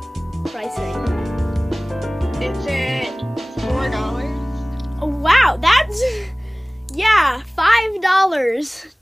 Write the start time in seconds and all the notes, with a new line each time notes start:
Already playing: B3 D4 F#4 G4 B5
0.02 closed hi-hat
0.15 E1, closed hi-hat
0.33 E2, closed hi-hat
0.45 snare
0.63 A4 F#5, closed hi-hat
0.76 F#1 G4 E5 D6, open hi-hat
0.93 D4 B4, closed hi-hat
0.99 F#6
1.03 G1 A#3 D4, kick, closed hi-hat
1.09 F4 G#4
1.18 A4
1.25 closed hi-hat
1.38 kick, closed hi-hat
1.55 kick, closed hi-hat
1.71 F4 D5, snare
1.89 E4 C5, closed hi-hat
2.01 D4 A#4, closed hi-hat
2.21 A3 F4 G4 A#4, kick, closed hi-hat
2.31 A#3 D4, closed hi-hat
2.35 C2 E4 F#4 A4
2.45 G4
2.54 closed hi-hat
2.68 E2 E4 G4, closed hi-hat
2.88 C3 C4 E4, closed hi-hat
3.00 A#5, muted fingered electric bass stroke, snare
3.22 A#2
3.37 snare
3.57 A1, snare
3.63 A3
3.68 B1 C#4 B5, kick, floor tom, open hi-hat
3.73 D4
3.78 F#4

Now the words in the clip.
pricing. is it four dollars? Oh, wow, that's yeah, five dollars